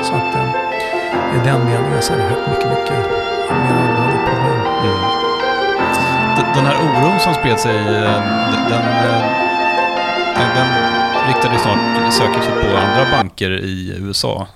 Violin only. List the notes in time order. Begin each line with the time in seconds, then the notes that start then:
Already playing: A5
0.72 E5
1.12 F5
1.91 G5
2.31 F5
3.10 F5
3.49 A5
4.27 A#5
4.65 C6
5.40 G5
5.78 A5
6.55 A#5
6.93 A5
8.06 F5
8.83 G5
9.20 A5
9.97 F5
10.35 G5
11.14 A5
11.54 A#5
12.33 D#5
12.74 G5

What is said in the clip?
Så att, eh, i den meningen så är det här ett mycket, mycket mer allvarligt problem. Mm. Den här oron som spred sig, den, den, den riktade ju snart sökljuset på andra banker i USA.